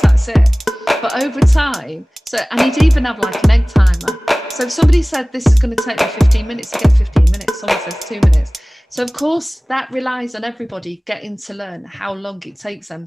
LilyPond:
\new DrumStaff \with { instrumentName = "Drums" } \drummode { \time 4/4 \tempo 4 = 141 <hh bd>32 hh8 r32 bd16 \tuplet 3/2 { hh16 hh16 hh16 <hh ss>16 r16 r16 } hc8 hh16 hh16 r16 <hh bd>16 hh8 | hh4 hh16 hh16 hh8 <hc hh>8 <hh bd>16 hh16 r8 <hh ss>16 <hc hh>16 | <hh bd>8. bd16 \tuplet 3/2 { hh16 hh16 hh16 <hh ss>16 r16 r16 } hc8 hh16 hh16 r16 <hh bd>16 hh8 | hh8. bd16 hh8 <hh ss>8 <hc hh>8 <hh bd>16 hh16 r8 hh16 <hc hh>32 hh32 |
<hh bd>32 hh8 r32 bd16 \tuplet 3/2 { hh16 hh16 hh16 <hh ss>16 r16 r16 } hc8 hh16 hh16 r16 <hh bd>16 hh8 | hh4 hh16 hh16 hh8 r4 r4 | }